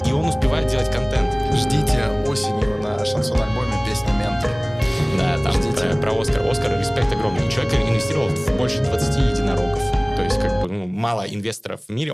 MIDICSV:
0, 0, Header, 1, 8, 480
1, 0, Start_track
1, 0, Tempo, 731707
1, 276, Time_signature, 4, 2, 24, 8
1, 6984, End_track
2, 0, Start_track
2, 0, Title_t, "Synth texture"
2, 0, Program_c, 0, 99
2, 0, Note_on_c, 0, 91, 78
2, 6984, Note_off_c, 0, 91, 0
2, 6984, End_track
3, 0, Start_track
3, 0, Title_t, "Ukulele"
3, 0, Program_c, 1, 24
3, 35, Note_on_c, 1, 68, 104
3, 104, Note_off_c, 1, 68, 0
3, 152, Note_on_c, 1, 79, 94
3, 262, Note_off_c, 1, 79, 0
3, 275, Note_on_c, 1, 75, 99
3, 383, Note_off_c, 1, 75, 0
3, 395, Note_on_c, 1, 79, 75
3, 503, Note_off_c, 1, 79, 0
3, 511, Note_on_c, 1, 79, 100
3, 627, Note_off_c, 1, 79, 0
3, 753, Note_on_c, 1, 80, 108
3, 862, Note_off_c, 1, 80, 0
3, 876, Note_on_c, 1, 75, 74
3, 984, Note_off_c, 1, 75, 0
3, 996, Note_on_c, 1, 80, 73
3, 1104, Note_off_c, 1, 80, 0
3, 1117, Note_on_c, 1, 68, 102
3, 1230, Note_off_c, 1, 68, 0
3, 1238, Note_on_c, 1, 79, 99
3, 1465, Note_off_c, 1, 79, 0
3, 1479, Note_on_c, 1, 68, 98
3, 1546, Note_off_c, 1, 68, 0
3, 1595, Note_on_c, 1, 79, 98
3, 1704, Note_off_c, 1, 79, 0
3, 1716, Note_on_c, 1, 75, 106
3, 1824, Note_off_c, 1, 75, 0
3, 1838, Note_on_c, 1, 79, 80
3, 1945, Note_off_c, 1, 79, 0
3, 1958, Note_on_c, 1, 79, 91
3, 2071, Note_off_c, 1, 79, 0
3, 2196, Note_on_c, 1, 80, 99
3, 2304, Note_off_c, 1, 80, 0
3, 2318, Note_on_c, 1, 73, 79
3, 2425, Note_off_c, 1, 73, 0
3, 2436, Note_on_c, 1, 80, 78
3, 2544, Note_off_c, 1, 80, 0
3, 2558, Note_on_c, 1, 68, 104
3, 2671, Note_off_c, 1, 68, 0
3, 2677, Note_on_c, 1, 65, 112
3, 2904, Note_off_c, 1, 65, 0
3, 2918, Note_on_c, 1, 68, 105
3, 2985, Note_off_c, 1, 68, 0
3, 3038, Note_on_c, 1, 77, 92
3, 3145, Note_off_c, 1, 77, 0
3, 3156, Note_on_c, 1, 73, 103
3, 3264, Note_off_c, 1, 73, 0
3, 3281, Note_on_c, 1, 77, 76
3, 3386, Note_off_c, 1, 77, 0
3, 3398, Note_on_c, 1, 77, 99
3, 3511, Note_off_c, 1, 77, 0
3, 3637, Note_on_c, 1, 80, 108
3, 3745, Note_off_c, 1, 80, 0
3, 3757, Note_on_c, 1, 73, 81
3, 3864, Note_off_c, 1, 73, 0
3, 3877, Note_on_c, 1, 80, 74
3, 3984, Note_off_c, 1, 80, 0
3, 3995, Note_on_c, 1, 68, 96
3, 4109, Note_off_c, 1, 68, 0
3, 4114, Note_on_c, 1, 65, 100
3, 4343, Note_off_c, 1, 65, 0
3, 4355, Note_on_c, 1, 68, 100
3, 4424, Note_off_c, 1, 68, 0
3, 4475, Note_on_c, 1, 77, 98
3, 4583, Note_off_c, 1, 77, 0
3, 4592, Note_on_c, 1, 73, 107
3, 4702, Note_off_c, 1, 73, 0
3, 4712, Note_on_c, 1, 77, 74
3, 4822, Note_off_c, 1, 77, 0
3, 4835, Note_on_c, 1, 77, 99
3, 4949, Note_off_c, 1, 77, 0
3, 5073, Note_on_c, 1, 80, 99
3, 5182, Note_off_c, 1, 80, 0
3, 5193, Note_on_c, 1, 73, 72
3, 5303, Note_off_c, 1, 73, 0
3, 5311, Note_on_c, 1, 70, 101
3, 5422, Note_off_c, 1, 70, 0
3, 5434, Note_on_c, 1, 77, 73
3, 5543, Note_off_c, 1, 77, 0
3, 5553, Note_on_c, 1, 70, 96
3, 5663, Note_off_c, 1, 70, 0
3, 5797, Note_on_c, 1, 70, 78
3, 5904, Note_off_c, 1, 70, 0
3, 5915, Note_on_c, 1, 80, 74
3, 6029, Note_off_c, 1, 80, 0
3, 6034, Note_on_c, 1, 75, 97
3, 6143, Note_off_c, 1, 75, 0
3, 6154, Note_on_c, 1, 79, 80
3, 6263, Note_off_c, 1, 79, 0
3, 6276, Note_on_c, 1, 79, 110
3, 6390, Note_off_c, 1, 79, 0
3, 6511, Note_on_c, 1, 80, 106
3, 6621, Note_off_c, 1, 80, 0
3, 6632, Note_on_c, 1, 75, 77
3, 6742, Note_off_c, 1, 75, 0
3, 6750, Note_on_c, 1, 80, 77
3, 6861, Note_off_c, 1, 80, 0
3, 6870, Note_on_c, 1, 68, 102
3, 6984, Note_off_c, 1, 68, 0
3, 6984, End_track
4, 0, Start_track
4, 0, Title_t, "Violin"
4, 0, Program_c, 2, 40
4, 269, Note_on_c, 2, 75, 109
4, 755, Note_on_c, 2, 79, 117
4, 764, Note_off_c, 2, 75, 0
4, 1235, Note_on_c, 2, 75, 105
4, 1244, Note_off_c, 2, 79, 0
4, 1477, Note_on_c, 2, 72, 90
4, 1487, Note_off_c, 2, 75, 0
4, 1956, Note_off_c, 2, 72, 0
4, 2196, Note_on_c, 2, 73, 108
4, 2650, Note_off_c, 2, 73, 0
4, 2667, Note_on_c, 2, 77, 108
4, 2907, Note_on_c, 2, 75, 110
4, 2917, Note_off_c, 2, 77, 0
4, 3145, Note_on_c, 2, 73, 102
4, 3155, Note_off_c, 2, 75, 0
4, 3871, Note_off_c, 2, 73, 0
4, 4115, Note_on_c, 2, 77, 108
4, 4600, Note_on_c, 2, 80, 118
4, 4610, Note_off_c, 2, 77, 0
4, 4835, Note_on_c, 2, 73, 107
4, 4845, Note_off_c, 2, 80, 0
4, 5553, Note_off_c, 2, 73, 0
4, 5557, Note_on_c, 2, 75, 95
4, 5800, Note_on_c, 2, 77, 113
4, 5810, Note_off_c, 2, 75, 0
4, 6396, Note_off_c, 2, 77, 0
4, 6400, Note_on_c, 2, 79, 99
4, 6762, Note_on_c, 2, 80, 102
4, 6772, Note_off_c, 2, 79, 0
4, 6984, Note_off_c, 2, 80, 0
4, 6984, End_track
5, 0, Start_track
5, 0, Title_t, "Vibraphone"
5, 0, Program_c, 3, 11
5, 0, Control_c, 3, 64, 127
5, 0, Note_on_c, 3, 72, 105
5, 0, Note_on_c, 3, 80, 98
5, 280, Note_on_c, 3, 67, 80
5, 506, Note_off_c, 3, 67, 0
5, 756, Note_on_c, 3, 68, 101
5, 984, Note_off_c, 3, 68, 0
5, 1235, Note_on_c, 3, 68, 85
5, 1463, Note_off_c, 3, 68, 0
5, 1958, Note_off_c, 3, 72, 0
5, 1958, Note_on_c, 3, 72, 101
5, 2185, Note_off_c, 3, 72, 0
5, 2204, Control_c, 3, 64, 0
5, 2205, Note_off_c, 3, 80, 0
5, 2305, Control_c, 3, 64, 127
5, 2435, Note_on_c, 3, 80, 101
5, 2572, Note_off_c, 3, 80, 0
5, 3155, Note_on_c, 3, 67, 81
5, 3383, Note_off_c, 3, 67, 0
5, 3634, Note_on_c, 3, 68, 100
5, 3863, Note_off_c, 3, 68, 0
5, 4117, Note_on_c, 3, 68, 77
5, 4344, Note_off_c, 3, 68, 0
5, 4838, Note_on_c, 3, 73, 100
5, 5065, Note_off_c, 3, 73, 0
5, 5316, Note_on_c, 3, 68, 74
5, 5544, Note_off_c, 3, 68, 0
5, 5560, Note_on_c, 3, 68, 67
5, 5786, Note_off_c, 3, 68, 0
5, 6043, Note_on_c, 3, 68, 83
5, 6044, Control_c, 3, 64, 0
5, 6149, Control_c, 3, 64, 127
5, 6267, Note_off_c, 3, 68, 0
5, 6757, Note_on_c, 3, 72, 103
5, 6984, Note_off_c, 3, 72, 0
5, 6984, End_track
6, 0, Start_track
6, 0, Title_t, "Analog synth pad"
6, 0, Program_c, 4, 89
6, 0, Note_on_c, 4, 48, 82
6, 0, Note_on_c, 4, 56, 79
6, 2166, Note_off_c, 4, 56, 0
6, 2167, Note_off_c, 4, 48, 0
6, 2192, Note_on_c, 4, 49, 89
6, 2196, Note_on_c, 4, 58, 80
6, 4115, Note_on_c, 4, 70, 96
6, 6008, Note_off_c, 4, 49, 0
6, 6010, Note_off_c, 4, 58, 0
6, 6016, Note_off_c, 4, 70, 0
6, 6035, Note_on_c, 4, 56, 80
6, 6038, Note_on_c, 4, 48, 80
6, 6984, Note_off_c, 4, 48, 0
6, 6984, Note_off_c, 4, 56, 0
6, 6984, End_track
7, 0, Start_track
7, 0, Title_t, "Upright bass"
7, 0, Program_c, 5, 32
7, 0, Note_on_c, 5, 39, 83
7, 246, Note_off_c, 5, 39, 0
7, 277, Note_on_c, 5, 32, 88
7, 967, Note_off_c, 5, 32, 0
7, 993, Note_on_c, 5, 32, 95
7, 1445, Note_off_c, 5, 32, 0
7, 2198, Note_on_c, 5, 34, 94
7, 2888, Note_off_c, 5, 34, 0
7, 2918, Note_on_c, 5, 34, 96
7, 3368, Note_off_c, 5, 34, 0
7, 3397, Note_on_c, 5, 37, 97
7, 3600, Note_off_c, 5, 37, 0
7, 3637, Note_on_c, 5, 29, 84
7, 4088, Note_off_c, 5, 29, 0
7, 4122, Note_on_c, 5, 34, 89
7, 4810, Note_off_c, 5, 34, 0
7, 4837, Note_on_c, 5, 34, 91
7, 5288, Note_off_c, 5, 34, 0
7, 5561, Note_on_c, 5, 32, 82
7, 5797, Note_off_c, 5, 32, 0
7, 5797, Note_on_c, 5, 39, 93
7, 5918, Note_off_c, 5, 39, 0
7, 5918, Note_on_c, 5, 37, 95
7, 6019, Note_off_c, 5, 37, 0
7, 6035, Note_on_c, 5, 32, 92
7, 6726, Note_off_c, 5, 32, 0
7, 6758, Note_on_c, 5, 32, 95
7, 6984, Note_off_c, 5, 32, 0
7, 6984, End_track
8, 0, Start_track
8, 0, Title_t, "Drums"
8, 34, Note_on_c, 9, 64, 68
8, 35, Note_on_c, 9, 69, 68
8, 99, Note_off_c, 9, 64, 0
8, 101, Note_off_c, 9, 69, 0
8, 155, Note_on_c, 9, 69, 43
8, 221, Note_off_c, 9, 69, 0
8, 275, Note_on_c, 9, 69, 35
8, 278, Note_on_c, 9, 36, 105
8, 340, Note_off_c, 9, 69, 0
8, 344, Note_off_c, 9, 36, 0
8, 516, Note_on_c, 9, 69, 77
8, 581, Note_off_c, 9, 69, 0
8, 636, Note_on_c, 9, 69, 48
8, 702, Note_off_c, 9, 69, 0
8, 756, Note_on_c, 9, 69, 33
8, 759, Note_on_c, 9, 36, 100
8, 822, Note_off_c, 9, 69, 0
8, 825, Note_off_c, 9, 36, 0
8, 994, Note_on_c, 9, 64, 61
8, 996, Note_on_c, 9, 69, 81
8, 1060, Note_off_c, 9, 64, 0
8, 1061, Note_off_c, 9, 69, 0
8, 1121, Note_on_c, 9, 69, 40
8, 1187, Note_off_c, 9, 69, 0
8, 1236, Note_on_c, 9, 36, 119
8, 1240, Note_on_c, 9, 69, 37
8, 1302, Note_off_c, 9, 36, 0
8, 1305, Note_off_c, 9, 69, 0
8, 1478, Note_on_c, 9, 69, 81
8, 1544, Note_off_c, 9, 69, 0
8, 1598, Note_on_c, 9, 69, 48
8, 1664, Note_off_c, 9, 69, 0
8, 1717, Note_on_c, 9, 36, 104
8, 1719, Note_on_c, 9, 37, 73
8, 1720, Note_on_c, 9, 69, 32
8, 1782, Note_off_c, 9, 36, 0
8, 1784, Note_off_c, 9, 37, 0
8, 1786, Note_off_c, 9, 69, 0
8, 1959, Note_on_c, 9, 69, 70
8, 2025, Note_off_c, 9, 69, 0
8, 2079, Note_on_c, 9, 64, 80
8, 2081, Note_on_c, 9, 69, 43
8, 2145, Note_off_c, 9, 64, 0
8, 2146, Note_off_c, 9, 69, 0
8, 2199, Note_on_c, 9, 36, 94
8, 2202, Note_on_c, 9, 69, 35
8, 2264, Note_off_c, 9, 36, 0
8, 2267, Note_off_c, 9, 69, 0
8, 2441, Note_on_c, 9, 69, 76
8, 2506, Note_off_c, 9, 69, 0
8, 2560, Note_on_c, 9, 69, 51
8, 2626, Note_off_c, 9, 69, 0
8, 2676, Note_on_c, 9, 36, 112
8, 2678, Note_on_c, 9, 69, 35
8, 2741, Note_off_c, 9, 36, 0
8, 2744, Note_off_c, 9, 69, 0
8, 2915, Note_on_c, 9, 37, 76
8, 2917, Note_on_c, 9, 69, 78
8, 2981, Note_off_c, 9, 37, 0
8, 2982, Note_off_c, 9, 69, 0
8, 3037, Note_on_c, 9, 69, 42
8, 3102, Note_off_c, 9, 69, 0
8, 3159, Note_on_c, 9, 36, 127
8, 3159, Note_on_c, 9, 69, 37
8, 3224, Note_off_c, 9, 69, 0
8, 3225, Note_off_c, 9, 36, 0
8, 3278, Note_on_c, 9, 64, 73
8, 3344, Note_off_c, 9, 64, 0
8, 3397, Note_on_c, 9, 69, 85
8, 3463, Note_off_c, 9, 69, 0
8, 3521, Note_on_c, 9, 69, 47
8, 3587, Note_off_c, 9, 69, 0
8, 3636, Note_on_c, 9, 36, 99
8, 3640, Note_on_c, 9, 37, 68
8, 3641, Note_on_c, 9, 69, 33
8, 3702, Note_off_c, 9, 36, 0
8, 3705, Note_off_c, 9, 37, 0
8, 3707, Note_off_c, 9, 69, 0
8, 3881, Note_on_c, 9, 64, 71
8, 3883, Note_on_c, 9, 69, 77
8, 3947, Note_off_c, 9, 64, 0
8, 3948, Note_off_c, 9, 69, 0
8, 4001, Note_on_c, 9, 69, 47
8, 4067, Note_off_c, 9, 69, 0
8, 4121, Note_on_c, 9, 36, 104
8, 4123, Note_on_c, 9, 69, 35
8, 4187, Note_off_c, 9, 36, 0
8, 4188, Note_off_c, 9, 69, 0
8, 4362, Note_on_c, 9, 69, 84
8, 4428, Note_off_c, 9, 69, 0
8, 4482, Note_on_c, 9, 69, 51
8, 4547, Note_off_c, 9, 69, 0
8, 4605, Note_on_c, 9, 69, 33
8, 4606, Note_on_c, 9, 36, 106
8, 4671, Note_off_c, 9, 69, 0
8, 4672, Note_off_c, 9, 36, 0
8, 4843, Note_on_c, 9, 64, 58
8, 4845, Note_on_c, 9, 69, 76
8, 4909, Note_off_c, 9, 64, 0
8, 4910, Note_off_c, 9, 69, 0
8, 4963, Note_on_c, 9, 69, 44
8, 5029, Note_off_c, 9, 69, 0
8, 5081, Note_on_c, 9, 36, 109
8, 5086, Note_on_c, 9, 69, 36
8, 5146, Note_off_c, 9, 36, 0
8, 5152, Note_off_c, 9, 69, 0
8, 5321, Note_on_c, 9, 69, 78
8, 5387, Note_off_c, 9, 69, 0
8, 5440, Note_on_c, 9, 64, 61
8, 5441, Note_on_c, 9, 69, 42
8, 5505, Note_off_c, 9, 64, 0
8, 5507, Note_off_c, 9, 69, 0
8, 5560, Note_on_c, 9, 36, 97
8, 5560, Note_on_c, 9, 37, 72
8, 5561, Note_on_c, 9, 69, 30
8, 5626, Note_off_c, 9, 36, 0
8, 5626, Note_off_c, 9, 37, 0
8, 5627, Note_off_c, 9, 69, 0
8, 5799, Note_on_c, 9, 69, 73
8, 5864, Note_off_c, 9, 69, 0
8, 5916, Note_on_c, 9, 64, 73
8, 5917, Note_on_c, 9, 69, 45
8, 5982, Note_off_c, 9, 64, 0
8, 5983, Note_off_c, 9, 69, 0
8, 6036, Note_on_c, 9, 36, 103
8, 6037, Note_on_c, 9, 69, 34
8, 6101, Note_off_c, 9, 36, 0
8, 6103, Note_off_c, 9, 69, 0
8, 6278, Note_on_c, 9, 69, 72
8, 6343, Note_off_c, 9, 69, 0
8, 6400, Note_on_c, 9, 69, 49
8, 6466, Note_off_c, 9, 69, 0
8, 6518, Note_on_c, 9, 36, 97
8, 6518, Note_on_c, 9, 69, 30
8, 6583, Note_off_c, 9, 36, 0
8, 6583, Note_off_c, 9, 69, 0
8, 6759, Note_on_c, 9, 37, 70
8, 6761, Note_on_c, 9, 69, 76
8, 6825, Note_off_c, 9, 37, 0
8, 6826, Note_off_c, 9, 69, 0
8, 6881, Note_on_c, 9, 69, 40
8, 6947, Note_off_c, 9, 69, 0
8, 6984, End_track
0, 0, End_of_file